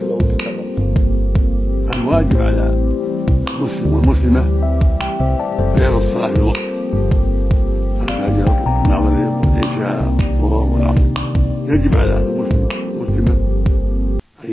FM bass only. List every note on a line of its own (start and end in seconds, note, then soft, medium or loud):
0.20 0.35 A1 medium
0.78 1.89 G1 loud
1.93 2.01 G1 soft
2.12 2.27 G1 medium
2.31 2.93 A1 medium
3.28 3.43 C2 medium
3.85 4.97 D2 loud
5.01 5.08 C2 soft
5.20 5.35 C2 medium
5.59 5.74 F#1 medium
5.77 6.08 G1 loud
6.36 6.51 A1 medium
6.93 8.04 G1 medium
8.08 8.16 G1 soft
8.28 8.43 G1 loud
8.66 8.81 B1 medium
8.85 9.16 C2 loud
9.43 9.58 D2 medium
10.01 11.12 C2 medium
11.16 11.24 C2 soft
11.35 11.51 C2 medium
11.73 11.89 F#1 medium
11.93 12.23 G1 loud
12.51 12.66 A1 medium
13.08 14.20 G1 loud